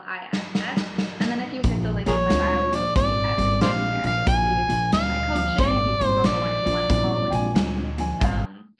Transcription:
0.33 snare medium
0.55 snare medium
0.77 snare medium
0.98 snare medium
1.20 snare medium
1.63 2.00 A#1 medium
1.63 2.02 A#2 medium
1.63 2.02 F3 medium
1.63 kick loud
1.63 closed hi-hat medium
2.06 2.26 A#1 medium
2.06 2.27 A#2 medium
2.06 2.27 F3 medium
2.06 2.14 G#4 medium
2.06 2.15 A#4 medium
2.06 2.76 C#5 medium
2.06 snare soft
2.06 closed hi-hat medium
2.29 2.86 D2 medium
2.29 2.68 A#2 medium
2.29 2.68 G3 medium
2.29 2.67 G#3 medium
2.29 2.68 C4 medium
2.29 2.68 D4 medium
2.29 2.68 F4 medium
2.29 snare medium
2.29 closed hi-hat medium
2.72 2.93 A#2 medium
2.72 2.93 F3 medium
2.72 2.96 D5 medium
2.72 closed hi-hat medium
2.96 3.31 G#1 medium
2.96 3.33 A#2 medium
2.96 3.34 G3 medium
2.96 3.57 D5 medium
2.96 kick medium
2.96 snare soft
2.96 closed hi-hat medium
3.38 3.57 G#1 medium
3.38 3.59 A#2 medium
3.38 3.59 G3 medium
3.38 closed hi-hat medium
3.61 3.97 A#1 medium
3.61 3.99 A#2 medium
3.61 3.99 F3 medium
3.61 3.99 G#3 medium
3.61 3.99 C4 medium
3.61 3.99 D4 medium
3.61 3.99 G4 medium
3.61 3.71 C5 medium
3.61 3.71 D5 medium
3.61 4.02 F5 medium
3.61 snare medium
3.61 closed hi-hat medium
4.04 4.23 A#1 medium
4.04 4.25 A#2 medium
4.04 4.25 F3 medium
4.04 4.26 F5 medium
4.04 closed hi-hat medium
4.26 4.63 A#1 medium
4.26 4.65 A#2 medium
4.26 4.65 F3 medium
4.26 4.89 G#5 loud
4.26 kick loud
4.26 closed hi-hat medium
4.69 4.89 A#1 medium
4.69 4.90 A#2 medium
4.69 4.90 F3 medium
4.69 closed hi-hat medium
4.92 5.48 D2 medium
4.92 5.31 A#2 medium
4.92 5.31 G3 medium
4.92 5.54 F5 medium
4.92 snare loud
4.92 closed hi-hat medium
5.35 5.56 A#2 medium
5.35 5.56 F3 medium
5.35 closed hi-hat medium
5.58 5.94 G#1 medium
5.58 5.97 A#2 medium
5.58 5.97 G3 medium
5.58 6.06 D5 medium
5.58 kick loud
5.58 closed hi-hat medium
6.00 6.20 G#1 medium
6.00 6.22 A#2 medium
6.00 6.22 G3 medium
6.00 closed hi-hat medium
6.06 6.21 C5 medium
6.24 6.60 A#1 medium
6.24 6.62 A#2 medium
6.24 6.63 F3 medium
6.24 7.52 D5 medium
6.24 snare medium
6.24 closed hi-hat medium
6.66 6.86 A#1 medium
6.66 6.87 A#2 medium
6.66 6.87 F3 medium
6.66 closed hi-hat medium
6.89 7.26 A#1 medium
6.89 7.28 A#2 medium
6.89 7.28 F3 medium
6.89 7.28 G3 medium
6.89 7.28 B3 medium
6.89 7.28 C#4 medium
6.89 7.28 E4 medium
6.89 kick loud
6.89 closed hi-hat medium
7.30 7.52 A#1 medium
7.30 7.53 A#2 medium
7.30 7.53 F3 medium
7.30 7.89 G#3 medium
7.30 7.90 C4 medium
7.30 7.90 F4 medium
7.30 7.33 G5 medium
7.30 closed hi-hat medium
7.35 7.97 G#5 medium
7.55 8.11 D2 medium
7.55 7.94 A#2 medium
7.55 7.94 G3 medium
7.55 snare loud
7.55 closed hi-hat medium
7.98 8.19 A#2 medium
7.98 8.20 F3 medium
7.98 8.22 G#5 medium
7.98 closed hi-hat medium
8.20 8.46 G#1 medium
8.20 8.46 A#2 medium
8.20 8.46 G3 medium
8.20 8.24 E5 medium
8.20 kick loud
8.20 snare soft
8.20 closed hi-hat medium
8.24 8.46 F5 medium

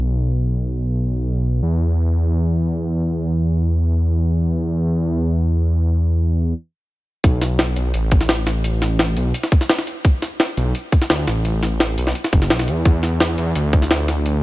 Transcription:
0.00 1.61 B1 medium
1.62 6.54 E2 medium
7.24 7.75 B1 loud
7.24 kick loud
7.24 closed hi-hat medium
7.41 snare soft
7.41 closed hi-hat medium
7.59 snare loud
7.59 closed hi-hat medium
7.76 7.92 B1 medium
7.76 closed hi-hat medium
7.94 9.15 A1 loud
7.94 closed hi-hat loud
8.11 kick loud
8.11 closed hi-hat medium
8.21 snare soft
8.29 snare loud
8.29 closed hi-hat loud
8.47 snare medium
8.47 closed hi-hat medium
8.64 closed hi-hat medium
8.82 snare soft
8.82 closed hi-hat medium
8.99 snare loud
8.99 closed hi-hat medium
9.17 9.33 B1 medium
9.17 open hi-hat medium
9.34 closed hi-hat loud
9.43 snare soft
9.52 kick loud
9.52 closed hi-hat medium
9.61 snare soft
9.69 snare loud
9.69 closed hi-hat loud
9.79 snare medium
9.87 closed hi-hat medium
10.05 kick loud
10.05 closed hi-hat medium
10.22 snare soft
10.22 closed hi-hat medium
10.40 snare loud
10.40 closed hi-hat medium
10.57 10.73 B1 medium
10.57 closed hi-hat medium
10.75 closed hi-hat loud
10.92 kick loud
10.92 closed hi-hat medium
11.02 snare soft
11.10 11.26 D2 loud
11.10 snare loud
11.10 closed hi-hat loud
11.27 11.96 A1 medium
11.27 snare soft
11.27 closed hi-hat medium
11.45 closed hi-hat medium
11.63 snare soft
11.63 closed hi-hat medium
11.80 snare loud
11.80 closed hi-hat medium
11.98 12.14 B1 medium
11.98 open hi-hat medium
12.07 snare soft
12.15 closed hi-hat medium
12.24 snare soft
12.33 12.52 F#1 medium
12.33 kick loud
12.33 closed hi-hat medium
12.42 snare soft
12.50 12.70 B1 medium
12.50 snare loud
12.50 closed hi-hat medium
12.59 snare medium
12.68 12.84 E2 medium
12.68 closed hi-hat medium
12.85 13.37 E2 loud
12.85 kick loud
12.85 closed hi-hat medium
13.03 snare soft
13.03 closed hi-hat medium
13.20 snare loud
13.20 closed hi-hat medium
13.38 13.54 E2 medium
13.38 closed hi-hat medium
13.55 14.42 D2 loud
13.55 closed hi-hat loud
13.73 kick loud
13.73 closed hi-hat medium
13.82 snare soft
13.91 snare loud
13.91 closed hi-hat medium
14.08 snare soft
14.08 closed hi-hat medium
14.26 closed hi-hat medium

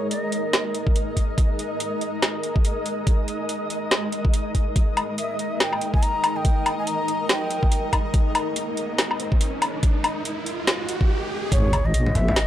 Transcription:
0.00 11.06 G#3 medium
0.00 4.72 D#4 medium
0.00 4.72 A#4 medium
0.00 11.09 D#5 medium
0.11 0.22 D5 medium
0.11 closed hi-hat medium
0.22 0.70 D#5 medium
0.32 closed hi-hat medium
0.53 snare loud
0.53 closed hi-hat medium
0.75 closed hi-hat medium
0.87 kick loud
0.96 closed hi-hat medium
1.17 kick medium
1.17 closed hi-hat medium
1.38 kick loud
1.38 closed hi-hat medium
1.59 closed hi-hat medium
1.80 closed hi-hat medium
2.01 closed hi-hat soft
2.22 snare loud
2.22 closed hi-hat medium
2.43 closed hi-hat soft
2.56 kick loud
2.65 closed hi-hat medium
2.86 closed hi-hat medium
3.07 kick loud
3.07 closed hi-hat medium
3.28 closed hi-hat soft
3.49 closed hi-hat medium
3.70 closed hi-hat soft
3.91 snare loud
3.91 closed hi-hat medium
4.12 closed hi-hat soft
4.25 kick loud
4.34 closed hi-hat medium
4.55 kick medium
4.55 closed hi-hat medium
4.76 11.06 D#4 medium
4.76 11.06 A#4 medium
4.76 11.06 D#5 medium
4.76 kick loud
4.76 closed hi-hat medium
4.76 riser medium
4.97 closed hi-hat soft
4.97 low woodblock medium
5.18 5.38 E5 medium
5.18 closed hi-hat medium
5.39 5.53 D#5 medium
5.39 closed hi-hat soft
5.52 5.62 E5 medium
5.60 5.93 G5 loud
5.60 snare loud
5.60 closed hi-hat medium
5.73 low woodblock medium
5.81 closed hi-hat soft
5.94 6.04 G#5 loud
5.94 kick loud
6.03 6.38 A#5 loud
6.03 closed hi-hat medium
6.24 closed hi-hat medium
6.24 low woodblock medium
6.36 6.78 G5 loud
6.45 kick loud
6.45 closed hi-hat medium
6.66 closed hi-hat soft
6.66 low woodblock medium
6.79 6.89 G#5 medium
6.87 7.29 A#5 loud
6.87 closed hi-hat medium
7.08 closed hi-hat soft
7.29 7.89 G5 medium
7.29 snare loud
7.29 closed hi-hat medium
7.50 closed hi-hat soft
7.63 kick loud
7.72 closed hi-hat medium
7.93 kick medium
7.93 closed hi-hat medium
7.93 low woodblock medium
8.14 kick loud
8.14 closed hi-hat medium
8.35 closed hi-hat medium
8.35 low woodblock medium
8.56 closed hi-hat medium
8.77 closed hi-hat soft
8.98 snare loud
8.98 closed hi-hat medium
9.11 low woodblock medium
9.20 closed hi-hat medium
9.32 kick loud
9.41 closed hi-hat medium
9.62 closed hi-hat medium
9.62 low woodblock medium
9.83 kick loud
9.83 closed hi-hat medium
10.04 closed hi-hat medium
10.04 low woodblock medium
10.25 closed hi-hat medium
10.46 closed hi-hat medium
10.67 snare loud
10.67 closed hi-hat medium
10.89 closed hi-hat medium
11.01 kick loud
11.52 11.93 G#1 medium
11.52 11.87 C#5 loud
11.52 12.46 D#5 medium
11.52 kick loud
11.52 closed hi-hat medium
11.52 sub drop medium
11.73 closed hi-hat medium
11.73 high conga medium
11.73 low woodblock medium
11.85 12.17 D#5 loud
11.94 12.35 A#1 loud
11.94 closed hi-hat medium
12.06 high conga medium
12.06 low conga medium
12.15 12.38 E5 loud
12.15 kick medium
12.15 closed hi-hat medium
12.15 low conga medium
12.28 low conga loud
12.36 12.46 G#1 medium
12.36 12.46 D#5 loud
12.36 snare loud
12.36 closed hi-hat medium

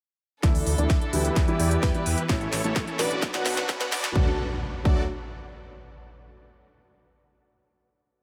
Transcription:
0.43 0.60 D2 loud
0.43 1.35 D3 medium
0.43 0.53 E3 medium
0.43 0.54 A3 medium
0.43 1.35 D4 medium
0.43 0.54 D4 medium
0.43 2.27 E4 medium
0.43 0.75 E4 medium
0.43 0.54 E4 medium
0.43 0.75 A4 medium
0.43 1.35 A4 medium
0.43 0.75 D5 loud
0.43 kick loud
0.43 snare soft
0.43 closed hi-hat medium
0.43 riser medium
0.55 open hi-hat medium
0.67 0.75 D2 medium
0.67 open hi-hat loud
0.78 0.87 D2 medium
0.78 0.88 E3 medium
0.78 0.88 A3 medium
0.78 0.89 D4 medium
0.78 0.98 E4 medium
0.78 0.89 E4 medium
0.78 0.98 A4 medium
0.78 0.98 D5 medium
0.78 closed hi-hat medium
0.90 0.98 D2 medium
0.90 kick loud
0.90 snare medium
0.90 closed hi-hat medium
1.01 1.10 E4 medium
1.01 1.10 A4 medium
1.01 1.10 D5 medium
1.01 closed hi-hat soft
1.13 1.30 D2 medium
1.13 1.45 E3 medium
1.13 1.45 G3 medium
1.13 1.45 B3 medium
1.13 1.45 E4 medium
1.13 1.46 E4 medium
1.13 1.45 G4 medium
1.13 1.45 B4 loud
1.13 open hi-hat loud
1.25 closed hi-hat medium
1.36 1.45 E2 medium
1.36 3.21 E3 medium
1.36 2.28 G4 medium
1.36 2.28 B4 medium
1.36 kick loud
1.36 snare medium
1.36 closed hi-hat medium
1.47 1.91 E3 medium
1.47 1.92 G3 medium
1.47 1.92 B3 medium
1.47 2.03 E4 medium
1.47 1.92 E4 loud
1.47 2.03 G4 medium
1.47 2.03 D5 loud
1.47 closed hi-hat soft
1.60 1.76 E2 medium
1.60 open hi-hat loud
1.71 closed hi-hat medium
1.83 1.91 E2 loud
1.83 2.03 B4 medium
1.83 kick loud
1.83 snare medium
1.83 closed hi-hat medium
1.94 2.26 E3 medium
1.94 2.27 G3 medium
1.94 2.27 B3 medium
1.94 2.27 E4 medium
1.94 closed hi-hat soft
2.06 2.15 E2 loud
2.06 2.23 E4 medium
2.06 2.23 G4 medium
2.06 2.23 B4 medium
2.06 open hi-hat loud
2.18 closed hi-hat medium
2.29 2.46 A1 loud
2.29 2.39 A2 medium
2.29 2.40 E3 medium
2.29 2.40 A3 medium
2.29 3.21 A3 medium
2.29 3.21 C#4 medium
2.29 2.40 C#4 medium
2.29 2.61 E4 medium
2.29 2.40 E4 medium
2.29 2.61 A4 medium
2.29 2.61 C#5 loud
2.29 kick loud
2.29 snare medium
2.29 closed hi-hat medium
2.41 closed hi-hat soft
2.53 2.61 A1 loud
2.53 snare medium
2.53 open hi-hat loud
2.64 2.73 A1 medium
2.64 2.74 A2 medium
2.64 2.74 E3 medium
2.64 2.75 A3 medium
2.64 2.75 C#4 medium
2.64 2.84 E4 medium
2.64 2.75 E4 medium
2.64 2.84 A4 medium
2.64 2.84 C#5 medium
2.64 closed hi-hat medium
2.76 2.84 A1 medium
2.76 kick loud
2.76 snare medium
2.76 closed hi-hat medium
2.87 2.96 E4 medium
2.87 2.96 A4 medium
2.87 2.96 C#5 medium
2.87 closed hi-hat soft
2.99 3.16 A1 medium
2.99 3.31 B2 medium
2.99 3.31 F#3 medium
2.99 3.31 B3 medium
2.99 3.31 D4 medium
2.99 3.31 F#4 loud
2.99 3.32 F#4 medium
2.99 3.20 B4 medium
2.99 3.31 B4 medium
2.99 3.31 D5 loud
2.99 snare medium
2.99 open hi-hat loud
3.11 closed hi-hat medium
3.22 3.31 B1 medium
3.22 4.15 F#3 medium
3.22 4.15 B3 medium
3.22 4.14 D4 medium
3.22 kick loud
3.22 snare medium
3.22 closed hi-hat medium
3.34 3.78 B2 loud
3.34 3.78 F#3 medium
3.34 3.78 B3 medium
3.34 3.78 D4 medium
3.34 3.89 F#4 medium
3.34 3.78 F#4 loud
3.34 3.89 B4 medium
3.34 3.89 F#5 loud
3.34 snare medium
3.34 closed hi-hat soft
3.46 3.63 B1 loud
3.46 3.53 B4 medium
3.46 snare loud
3.46 open hi-hat loud
3.57 3.65 B4 medium
3.57 snare medium
3.57 closed hi-hat medium
3.69 3.77 B1 loud
3.69 kick loud
3.69 snare loud
3.69 closed hi-hat medium
3.80 4.12 B2 medium
3.80 4.12 F#3 medium
3.80 4.13 B3 medium
3.80 4.13 D4 medium
3.80 4.13 F#4 medium
3.80 4.15 B4 medium
3.80 snare medium
3.80 closed hi-hat soft
3.92 4.01 B1 loud
3.92 4.09 F#4 medium
3.92 4.09 B4 medium
3.92 4.09 D5 medium
3.92 snare loud
3.92 open hi-hat loud
4.04 snare loud
4.04 closed hi-hat medium
4.14 4.28 D2 loud
4.14 4.37 D3 medium
4.14 4.27 F#3 medium
4.14 4.28 A3 medium
4.14 4.37 D4 medium
4.14 4.29 D4 medium
4.14 4.37 F#4 medium
4.14 4.28 F#4 medium
4.14 4.29 F#4 medium
4.14 4.37 A4 medium
4.14 4.28 A4 medium
4.14 4.28 D5 medium
4.14 kick loud
4.14 impact medium
4.83 5.07 D2 loud
4.83 5.02 F#3 medium
4.83 5.02 A3 medium
4.83 5.03 D4 medium
4.83 5.03 F#4 medium
4.83 5.03 F#4 loud
4.83 5.03 A4 medium
4.83 5.03 D5 medium
4.83 kick loud

